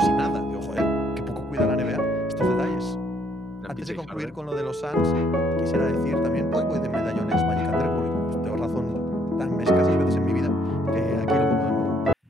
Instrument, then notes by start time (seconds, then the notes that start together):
grand piano
0.00 C#2 G#3 E4 G#4 G#5
0.78 C#2 G#3 E4 G#4 E5
1.57 A1 A3 E4 G#4 D#5
1.98 C#5
2.40 B1 F#3 D#4 F#4 B4
4.52 A4
4.94 E2 B3 E4 G#4
5.16 E4
5.34 B3 C#5
5.56 E4
5.74 G#3 E4 G#4 B4
5.95 B3
6.13 E4 C#5
6.36 G#3
6.53 B3 D#5
6.75 G#3
6.94 E4 E5
7.16 G#3
7.32 E2 F#5
7.56 E4
7.73 B3 G#4 B4 E5
7.94 E4
8.14 G#3
8.34 B3
8.55 E4
8.73 G#3
8.94 B3
9.12 G#3
9.31 E4
9.51 G#3
9.66 F#2 F#4 A4 D#5
9.88 E4
10.07 A3
10.28 E4
10.48 A3
10.69 C#3
10.87 E4 C#5
11.11 A3
11.28 C#3 A4 C#5 F#5
11.51 A3
11.70 E4
11.88 A3
12.06 G#1 G#4 B4 E5